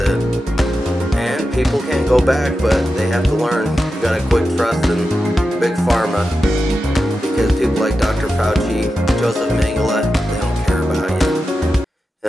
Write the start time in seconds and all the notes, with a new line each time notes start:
0.06 A#1 G#3 C#4 F4 G#4 A#4, kick, closed hi-hat
0.20 muted clean electric guitar stroke, closed hi-hat
0.33 muted clean electric guitar stroke, closed hi-hat
0.47 G#1 G#3 C#4 F4 A#4, closed hi-hat
0.59 A#1 G#3 C#4 F4 G#4 A#4 C5, kick, snare, clap
0.73 muted clean electric guitar stroke, closed hi-hat
0.86 F2, muted clean electric guitar stroke, closed hi-hat
0.99 G#3 C#4 F4 A#4, closed hi-hat
1.12 A#2, muted clean electric guitar stroke, kick, closed hi-hat
1.26 G#3 C#4 F4 A#4, closed hi-hat
1.39 G#3 C#4 F4 A#4, closed hi-hat
1.53 A#1, muted clean electric guitar stroke, closed hi-hat
1.65 A#2, kick, snare, clap
1.79 G#3 C#4 F4 A#4, closed hi-hat
1.92 D#2 C#4 F4 F#4 A#4, muted clean electric guitar stroke, closed hi-hat
2.06 A#1, muted clean electric guitar stroke, closed hi-hat
2.18 D#2 F#3 C#4 D#4 A#4, kick, closed hi-hat
2.33 closed hi-hat
2.45 F#3 C#4 D#4 A#4, closed hi-hat
2.59 C#2 F#3 C#4 D#4 C5, closed hi-hat
2.71 D#2 F#3 C#4 D#4 F4 F#4 A#4, kick, snare, clap
2.85 muted clean electric guitar stroke, closed hi-hat
2.98 F#2, muted clean electric guitar stroke, closed hi-hat
3.12 F#3 C#4 D#4 A#4, closed hi-hat
3.25 D#3, muted clean electric guitar stroke, kick, closed hi-hat
3.39 muted clean electric guitar stroke, closed hi-hat
3.51 F#3 C#4 D#4 A#4, closed hi-hat
3.65 D#2, muted clean electric guitar stroke, closed hi-hat
3.78 D#3, muted clean electric guitar stroke, kick, snare, clap
3.91 F#3 C#4 D#4 A#4, closed hi-hat
4.04 F2, muted clean electric guitar stroke, closed hi-hat
4.18 C2, muted clean electric guitar stroke, closed hi-hat
4.31 F2 F3 C4 D#4 F4 G#4, kick, closed hi-hat
4.45 muted clean electric guitar stroke, closed hi-hat
4.57 muted clean electric guitar stroke, closed hi-hat
4.71 D#2 F3 C4 D#4 G#4, closed hi-hat
4.84 F2 F3 C4 D#4 F4 G#4, kick, snare, clap
4.98 muted clean electric guitar stroke, closed hi-hat
5.10 G#2, muted clean electric guitar stroke, closed hi-hat
5.24 F3 C4 D#4 G#4, closed hi-hat
5.37 F3, muted clean electric guitar stroke, kick, closed hi-hat
5.51 F3 C4 D#4 G#4, closed hi-hat
5.63 F3 C4 D#4 G#4 G#5, closed hi-hat
5.77 F2, muted clean electric guitar stroke, closed hi-hat
5.90 F3 F5, muted clean electric guitar stroke, kick, snare, clap
6.04 F3 C4 D#4 G#4, closed hi-hat
6.17 F2, muted clean electric guitar stroke, open hi-hat
6.31 D#2, muted clean electric guitar stroke, closed hi-hat
6.43 G#1 G#3 C#4 D#4 F#4 A#4, kick, crash
6.58 closed hi-hat
6.69 G#3 C#4 F#4 A#4, closed hi-hat
6.84 C#2 G#3 C#4 F#4 C5, closed hi-hat
6.96 G#2 G#3 C#4 D#4 F#4 A#4, kick, snare, clap
7.10 muted clean electric guitar stroke, closed hi-hat
7.23 C#4 D#4 F#4 A#4, muted clean electric guitar stroke, closed hi-hat
7.37 A#1 G#3 C#4 F#4 A#4, closed hi-hat
7.50 muted clean electric guitar stroke, kick, closed hi-hat
7.64 C#2, muted clean electric guitar stroke, closed hi-hat
7.76 G#3 C#4 F#4 A#4, closed hi-hat
7.90 A#1, muted clean electric guitar stroke, closed hi-hat
8.02 G#1 F4 C#5, muted clean electric guitar stroke, kick, snare, clap
8.16 G#3 C#4 F#4 A#4, closed hi-hat
8.29 F1 G#4 F5, muted clean electric guitar stroke, closed hi-hat
8.43 F#4 D#5, muted clean electric guitar stroke, closed hi-hat
8.55 A#1 G#3 C#4 F4 G#4 C5, kick, closed hi-hat
8.70 muted clean electric guitar stroke, closed hi-hat
8.82 muted clean electric guitar stroke, closed hi-hat
8.96 F2 G#3 C#4 F4 C5, closed hi-hat
9.09 A#2 C#4 F4 G#4 C5, kick, snare, clap
9.23 muted clean electric guitar stroke, closed hi-hat
9.35 C#4 F4 G#4 D#5, muted clean electric guitar stroke, closed hi-hat
9.49 A#1 G#3 C#4 F4 C5, closed hi-hat
9.62 muted clean electric guitar stroke, kick, closed hi-hat
9.76 C#2 G#3 C#4 F4 C5, closed hi-hat
9.88 G#3 C#4 F4 C5 D#5, closed hi-hat
10.02 A#1, muted clean electric guitar stroke, closed hi-hat
10.15 G#1 F5, muted clean electric guitar stroke, kick, snare, clap
10.29 G#3 C#4 F4 C5, closed hi-hat
10.41 A#1 G#5, muted clean electric guitar stroke, closed hi-hat
10.55 muted clean electric guitar stroke, closed hi-hat
10.68 D#2 F#3 C#4 D#4 F4 F#4 A#4, kick, closed hi-hat
10.82 closed hi-hat
10.94 F#3 C#4 D#4 A#4, closed hi-hat
11.08 F#2 F#3 C#4 D#4 C5, closed hi-hat
11.21 D#3 F#3 C#4 D#4 F4 F#4 A#4, kick, snare, clap
11.35 muted clean electric guitar stroke, closed hi-hat
11.47 C#4 F4 F#4 C#5, muted clean electric guitar stroke, closed hi-hat
11.61 D#2 F#3 C#4 D#4 A#4, closed hi-hat
11.74 muted clean electric guitar stroke, kick, closed hi-hat